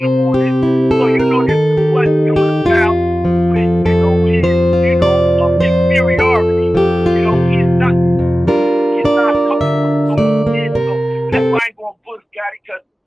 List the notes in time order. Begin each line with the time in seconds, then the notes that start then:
Already playing: C3 C4 C5
0.34 G4
0.63 E4
0.91 A4
1.19 A#4
1.48 D#3 A4
1.77 G4
2.06 D#4
2.36 G4
2.65 F2 F4
3.25 F3
3.56 A4
3.85 F2 A4
4.43 F3 C5
4.73 F4
5.01 C3 D5
5.60 F3 C5
6.17 F2 A4
6.75 F3 G4
7.06 F4
7.32 C3
8.19 F2
8.47 G3 D4 F4 A#4
9.04 D4 D5
9.35 A#4
9.61 D3 E5
10.18 A3 D5
10.46 A#3
10.75 C3 A#4
11.32 C4 A4